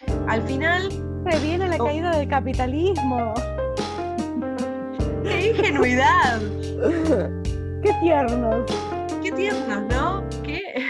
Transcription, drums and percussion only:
0.08 kick, closed hi-hat
0.49 closed hi-hat
0.90 closed hi-hat
1.31 snare, closed hi-hat
1.72 closed hi-hat
2.12 closed hi-hat
2.53 kick, closed hi-hat
2.95 closed hi-hat
3.36 closed hi-hat
3.77 snare, closed hi-hat
4.18 closed hi-hat
4.58 closed hi-hat
5.00 kick, closed hi-hat
5.41 closed hi-hat
5.82 closed hi-hat
6.22 snare, closed hi-hat
6.63 closed hi-hat
7.05 closed hi-hat
7.45 kick, closed hi-hat
7.86 closed hi-hat
8.28 closed hi-hat
8.67 snare, closed hi-hat
9.08 closed hi-hat
9.50 snare, closed hi-hat
9.90 kick, closed hi-hat
10.31 closed hi-hat

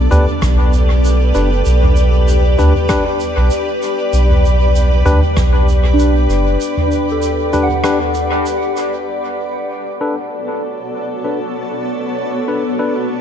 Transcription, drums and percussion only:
0.12 mid tom, shaker
0.27 mid tom
0.42 kick, cross-stick, shaker
0.73 shaker
1.05 shaker
1.35 shaker
1.65 shaker
1.83 mid tom
1.96 shaker
2.28 shaker
2.58 mid tom, shaker
2.76 mid tom
2.89 kick, cross-stick, shaker
3.20 shaker
3.51 shaker
3.82 shaker
4.13 shaker
4.30 mid tom
4.45 shaker
4.76 shaker
5.06 mid tom, shaker
5.23 mid tom
5.37 kick, cross-stick, shaker
5.68 shaker
5.99 shaker
6.30 shaker
6.61 shaker
6.77 mid tom
6.91 shaker
7.22 shaker
7.53 mid tom, shaker
7.69 mid tom
7.84 cross-stick, shaker
8.14 shaker
8.46 shaker
8.77 shaker
9.08 shaker
9.39 shaker
9.70 shaker
10.02 shaker
10.32 shaker
10.63 shaker
10.93 shaker
11.55 shaker
11.86 shaker
12.18 shaker
12.48 shaker
12.79 shaker
13.10 shaker

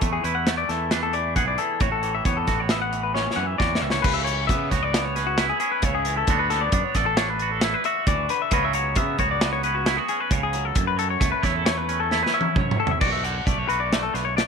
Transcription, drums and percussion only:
0.01 kick, closed hi-hat
0.24 closed hi-hat
0.47 snare, closed hi-hat
0.69 snare, closed hi-hat
0.91 snare, closed hi-hat
1.13 closed hi-hat
1.36 kick, closed hi-hat
1.58 closed hi-hat
1.80 kick, closed hi-hat
2.03 closed hi-hat
2.25 kick, closed hi-hat
2.47 kick, snare, closed hi-hat
2.69 snare, closed hi-hat
2.93 closed hi-hat
3.16 snare
3.31 snare
3.60 kick, snare
3.75 snare
3.90 snare
4.04 kick, crash
4.27 closed hi-hat
4.49 kick, closed hi-hat
4.71 kick, snare, closed hi-hat
4.94 snare, closed hi-hat
5.16 snare, closed hi-hat
5.38 snare, closed hi-hat
5.60 closed hi-hat
5.82 kick, closed hi-hat
6.05 closed hi-hat
6.27 kick, closed hi-hat
6.50 snare, closed hi-hat
6.72 kick, closed hi-hat
6.95 kick, snare, closed hi-hat
7.17 snare, closed hi-hat
7.39 closed hi-hat
7.61 snare, closed hi-hat
7.84 closed hi-hat
8.07 kick, closed hi-hat
8.29 closed hi-hat
8.51 kick, closed hi-hat
8.73 closed hi-hat
8.95 kick, closed hi-hat
9.18 kick, closed hi-hat
9.41 snare, closed hi-hat
9.63 closed hi-hat
9.86 snare, closed hi-hat
10.08 closed hi-hat
10.31 kick, closed hi-hat
10.53 closed hi-hat
10.75 kick, closed hi-hat
10.99 closed hi-hat
11.21 kick, snare, closed hi-hat
11.43 kick, snare, closed hi-hat
11.66 snare, closed hi-hat
11.89 closed hi-hat
12.11 snare
12.26 snare
12.41 high tom
12.56 kick, mid tom
12.71 mid tom
12.87 floor tom
13.01 kick, crash
13.25 closed hi-hat
13.47 kick, closed hi-hat
13.70 closed hi-hat
13.92 snare, closed hi-hat
14.15 snare, closed hi-hat
14.38 snare, closed hi-hat

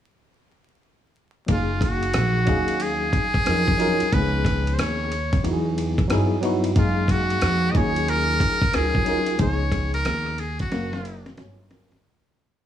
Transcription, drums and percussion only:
1.48 kick, ride
1.81 kick, cross-stick, ride
2.03 ride
2.14 cross-stick, hi-hat pedal, ride
2.47 kick, ride
2.68 ride
2.80 ride
3.13 kick, ride
3.34 kick, cross-stick, ride
3.46 cross-stick, hi-hat pedal, ride
3.68 kick
3.80 ride
4.00 ride
4.13 kick, ride
4.45 kick, cross-stick, ride
4.67 ride
4.79 cross-stick, hi-hat pedal, ride
5.12 ride
5.33 kick, ride
5.45 ride
5.78 ride
5.98 kick, cross-stick, ride
6.10 cross-stick, hi-hat pedal, ride
6.43 ride
6.64 ride
6.76 kick, ride
7.08 kick, cross-stick, ride
7.30 ride
7.41 cross-stick, hi-hat pedal, ride
7.75 kick, ride
7.96 ride
8.08 ride
8.40 kick, ride
8.62 kick, cross-stick, ride
8.73 cross-stick, hi-hat pedal, ride
8.95 kick
9.06 ride
9.26 ride
9.39 kick, ride
9.72 kick, cross-stick, ride
9.94 ride
10.05 cross-stick, hi-hat pedal, ride
10.26 cross-stick
10.38 ride
10.59 kick, ride
10.72 snare, ride
10.93 snare
11.05 ride
11.26 snare, ride
11.37 snare, hi-hat pedal, ride
11.71 snare, ride
11.91 snare, ride

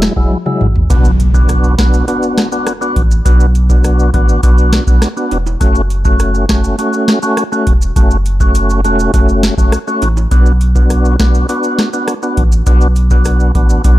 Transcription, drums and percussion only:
0.02 cross-stick, snare
0.17 kick
0.31 high tom
0.46 mid tom
0.61 mid tom
0.76 floor tom
0.90 kick, closed hi-hat, maracas
1.05 maracas
1.20 closed hi-hat, maracas
1.34 kick, maracas
1.49 cross-stick, closed hi-hat, maracas
1.64 maracas
1.79 kick, cross-stick, snare, closed hi-hat
1.94 maracas
2.08 closed hi-hat, maracas
2.23 maracas
2.38 cross-stick, snare, closed hi-hat
2.52 maracas
2.67 cross-stick, closed hi-hat, maracas
2.82 maracas
2.96 kick, closed hi-hat
3.11 maracas
3.26 kick, closed hi-hat, maracas
3.40 maracas
3.55 closed hi-hat, maracas
3.70 kick, maracas
3.84 cross-stick, closed hi-hat, maracas
3.99 maracas
4.14 kick, closed hi-hat
4.29 maracas
4.43 kick, closed hi-hat, maracas
4.58 maracas
4.73 cross-stick, snare, closed hi-hat
4.87 kick, maracas
5.02 cross-stick, snare, closed hi-hat, maracas
5.17 maracas
5.31 closed hi-hat, high timbale
5.46 high timbale, maracas
5.61 kick, closed hi-hat, maracas
5.75 maracas
5.90 closed hi-hat, maracas
6.05 kick, maracas
6.19 cross-stick, closed hi-hat, maracas
6.35 maracas
6.49 kick, cross-stick, snare, closed hi-hat
6.64 maracas
6.79 closed hi-hat, maracas
6.93 maracas
7.08 cross-stick, snare, closed hi-hat
7.23 maracas
7.37 cross-stick, closed hi-hat, maracas
7.52 maracas
7.67 kick, closed hi-hat
7.82 maracas
7.96 kick, closed hi-hat, maracas
8.11 maracas
8.26 closed hi-hat, maracas
8.40 kick, maracas
8.55 closed hi-hat, maracas
8.70 maracas
8.85 closed hi-hat, maracas
9.00 maracas
9.14 kick, closed hi-hat, maracas
9.29 maracas
9.43 cross-stick, snare, closed hi-hat, maracas
9.58 kick, maracas
9.72 cross-stick, closed hi-hat, maracas
9.88 maracas
10.02 closed hi-hat, high timbale, maracas
10.17 high timbale, maracas
10.31 kick, closed hi-hat, maracas
10.46 maracas
10.61 closed hi-hat, maracas
10.76 kick, maracas
10.90 cross-stick, closed hi-hat, maracas
11.05 maracas
11.20 kick, cross-stick, snare, closed hi-hat
11.35 maracas
11.49 closed hi-hat, maracas
11.64 maracas
11.79 cross-stick, snare, closed hi-hat
11.93 maracas
12.08 cross-stick, closed hi-hat, maracas
12.23 maracas
12.37 kick, closed hi-hat
12.52 maracas
12.67 kick, closed hi-hat, maracas
12.81 maracas
12.96 closed hi-hat, maracas
13.11 kick, maracas
13.25 cross-stick, closed hi-hat, maracas
13.40 maracas
13.55 kick, closed hi-hat
13.70 maracas
13.84 kick, closed hi-hat, maracas

